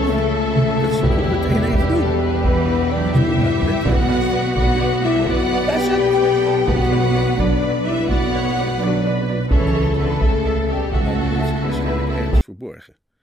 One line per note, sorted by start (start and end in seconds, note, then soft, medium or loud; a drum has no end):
0.00 0.99 C#2 medium
0.00 1.05 C#2 medium
0.00 0.99 A4 medium
0.00 1.04 A4 medium
0.00 3.82 E5 medium
0.09 1.01 C#3 medium
0.09 1.04 A3 medium
0.09 1.03 A4 medium
0.56 taiko mid medium
0.80 taiko mid soft
1.03 3.69 E1 medium
1.03 3.86 E2 medium
1.03 1.48 B2 medium
1.03 1.49 G3 medium
1.03 1.72 E4 medium
1.03 1.49 G4 medium
1.03 3.82 B4 medium
1.03 taiko loud
1.50 2.42 B2 medium
1.50 2.42 G3 loud
1.50 2.43 G4 medium
1.50 taiko mid medium
1.73 1.97 G4 medium
1.73 taiko medium
1.98 2.20 A4 medium
2.22 2.44 B4 medium
2.44 2.91 E3 medium
2.44 2.91 B3 medium
2.44 3.83 G4 medium
2.44 2.92 B4 medium
2.44 taiko medium
2.91 3.15 F#3 medium
2.91 3.15 D4 medium
2.91 3.15 D5 medium
3.13 3.86 G3 medium
3.13 3.85 E4 medium
3.13 3.84 E5 medium
3.13 taiko mid medium
3.38 taiko low-mid medium
3.62 taiko low medium
3.85 4.48 B1 medium
3.85 4.53 B2 medium
3.85 4.56 B3 medium
3.85 4.54 F#4 medium
3.85 5.28 F#4 medium
3.85 3.94 B4 medium
3.85 3.93 D5 medium
3.85 4.55 F#5 medium
3.85 taiko loud
4.09 4.17 B4 medium
4.09 4.17 D5 medium
4.32 4.40 B4 medium
4.32 4.40 D5 medium
4.56 5.19 B1 medium
4.56 5.03 B3 medium
4.56 5.02 F#4 loud
4.56 4.64 B4 medium
4.56 4.64 D5 medium
4.56 5.02 F#5 medium
4.56 taiko medium
4.79 4.87 B4 medium
4.79 4.88 D5 medium
5.03 5.27 G3 medium
5.03 5.27 E4 medium
5.03 5.13 B4 medium
5.03 5.12 D5 medium
5.03 5.27 E5 medium
5.25 5.89 B1 medium
5.25 5.73 B3 medium
5.25 5.57 F#4 loud
5.25 5.98 D5 medium
5.25 5.37 D5 medium
5.25 5.74 F#5 medium
5.25 taiko medium
5.29 5.37 B4 medium
5.51 5.59 B4 medium
5.51 5.59 D5 medium
5.71 6.66 B3 medium
5.71 6.65 G4 loud
5.71 5.82 B4 soft
5.71 5.82 D5 medium
5.76 6.69 G5 medium
5.97 6.60 B1 medium
5.97 6.21 B4 medium
5.97 6.06 B4 medium
5.97 6.06 D5 medium
6.20 6.29 B4 medium
6.20 6.44 D5 medium
6.20 6.28 D5 medium
6.44 6.68 A4 medium
6.44 6.52 B4 medium
6.44 6.53 D5 medium
6.67 7.30 B1 medium
6.67 7.31 B1 medium
6.67 7.37 B3 medium
6.67 7.37 F#4 loud
6.67 6.75 B4 medium
6.67 8.10 B4 medium
6.67 6.75 D5 medium
6.67 7.39 F#5 medium
6.67 taiko loud
6.91 6.99 B4 medium
6.91 6.99 D5 medium
7.14 7.22 B4 medium
7.14 7.23 D5 medium
7.36 8.01 B1 medium
7.36 7.86 F#3 medium
7.36 7.84 D4 medium
7.36 7.46 B4 medium
7.36 7.86 D5 medium
7.36 7.46 D5 medium
7.36 taiko medium
7.63 7.71 B4 medium
7.63 7.71 D5 medium
7.86 8.10 G3 medium
7.86 8.09 E4 medium
7.86 7.95 B4 medium
7.86 7.94 D5 medium
7.86 8.10 E5 medium
8.09 8.72 B1 medium
8.09 8.80 B3 medium
8.09 8.80 F#4 loud
8.09 8.20 B4 medium
8.09 8.34 D5 medium
8.09 8.20 D5 medium
8.09 8.79 F#5 medium
8.09 taiko medium
8.32 8.43 B4 medium
8.32 8.56 C#5 medium
8.32 8.43 D5 soft
8.59 8.67 B4 medium
8.59 9.52 B4 medium
8.59 8.67 D5 soft
8.79 9.43 B1 medium
8.79 9.04 F#3 medium
8.79 9.03 D4 medium
8.79 8.90 B4 medium
8.79 9.04 D5 medium
8.79 8.90 D5 soft
9.05 9.14 B4 medium
9.05 9.13 D5 medium
9.28 9.36 B4 medium
9.28 9.36 D5 medium
9.50 10.13 C#2 medium
9.50 10.14 C#2 medium
9.50 9.94 E3 medium
9.50 9.95 C#4 medium
9.50 9.59 A4 medium
9.50 10.90 A4 medium
9.50 9.95 C#5 medium
9.50 9.59 E5 medium
9.50 taiko loud
9.74 9.83 A4 medium
9.74 9.82 E5 medium
9.98 10.21 D3 medium
9.98 10.21 B3 medium
9.98 10.06 A4 soft
9.98 10.22 B4 medium
9.98 10.06 E5 soft
10.21 10.84 C#2 medium
10.21 10.68 C#3 medium
10.21 10.68 A3 medium
10.21 10.30 A4 soft
10.21 10.69 A4 medium
10.21 10.30 E5 medium
10.21 taiko medium
10.46 10.54 A4 medium
10.46 10.54 E5 medium
10.68 10.92 B2 medium
10.68 10.92 G3 medium
10.68 10.91 G4 medium
10.68 10.77 A4 soft
10.68 10.76 E5 soft
10.92 11.54 C#2 medium
10.92 11.46 C#2 medium
10.92 11.61 C#3 medium
10.92 11.62 A3 medium
10.92 11.61 F#4 medium
10.92 11.63 A4 medium
10.92 11.01 A4 medium
10.92 11.01 E5 medium
10.92 taiko medium
11.15 11.24 A4 soft
11.15 11.23 E5 soft
11.39 11.47 A4 soft
11.39 11.47 E5 soft
11.63 12.25 C#2 medium
11.63 12.10 D3 medium
11.63 12.09 B3 medium
11.63 12.34 E4 medium
11.63 11.71 A4 soft
11.63 12.10 B4 medium
11.63 11.71 E5 soft
11.86 11.94 A4 soft
11.86 11.94 E5 soft
12.09 12.34 C#3 medium
12.09 12.33 A3 medium
12.09 12.17 A4 soft
12.09 12.33 A4 medium
12.09 12.17 E5 soft
12.33 12.41 E1 medium
12.33 12.41 E2 medium
12.33 12.41 B2 medium
12.33 12.41 G3 medium
12.33 12.41 G4 soft
12.33 12.41 G4 medium
12.33 12.41 A4 medium
12.33 12.41 E5 soft
12.33 taiko medium